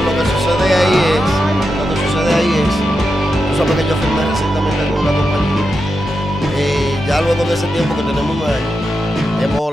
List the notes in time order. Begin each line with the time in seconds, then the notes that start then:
Already playing: F#1 C3 G3 C4 B4
0.07 G3 C4 E4
0.24 G1 G2 D3 G3 B3 D4, kick, ride
0.58 G1 D5, kick, ride
0.75 G3 B3 D4
0.91 G1 G2 D3 G3 B3 D4, snare, ride
1.26 G1 G2 D3 G3 B3 D4, kick, ride
1.43 muted distorted electric guitar stroke
1.59 G1 E5, ride
1.92 G1 D3 G3, ride
1.97 B3 D4 D5
2.13 muted distorted electric guitar stroke
2.27 D2 G2 D3 G3, snare, ride
2.31 B3 D4
2.63 D3 G3 B3 D4, kick, ride
2.81 G3 B3 D4
2.98 G1 G2 D3 G3 B3 D4 D5, kick, ride
3.33 G1 E5, kick, ride
3.50 G3 B3 D4
3.65 G1 G2 D3 G3 B3 D4, snare, ride
4.00 D2 G2 D3 G3 B3 D4 B4, kick, ride
4.19 muted distorted electric guitar stroke
4.34 G1, ride
4.68 G1 D3 G3 B3, ride
4.72 D4
4.88 muted distorted electric guitar stroke
4.96 C5
5.03 G1 G2 D3 G3 B3 D4 D5, kick
5.21 kick
5.38 G1 D3 G3 B3 D4, kick
5.55 G3 B3 D4 C5, snare
5.72 G1 G2 D3 G3 B4, kick, crash
6.07 G1 G2 D3 G3, open hi-hat
6.41 G1 G2 D3 G3 B4, snare, open hi-hat
6.74 G1 G2 D3 G3, kick, open hi-hat
6.92 G4
7.09 G1 G2 D3 G3 G4, kick, open hi-hat
7.43 G1 G2 D3 G3, open hi-hat
7.61 B4
7.78 D2 G2 D3 G3, snare, open hi-hat
8.12 G2 D3 G3, kick, open hi-hat
8.30 B4
8.46 A1 A2 E3 A3 E5, kick, open hi-hat
8.81 A1 A2 E3 A3, open hi-hat
9.16 A1 A2 E3 A3, snare, open hi-hat
9.50 A1 A2 E3 A3, kick, open hi-hat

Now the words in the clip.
lo que sucede ahí Ay. es. Lo que sucede ahí es. Tú sabes que yo filmé recientemente con una compañía. Eh, ya luego de ese tiempo que tenemos un año, hemos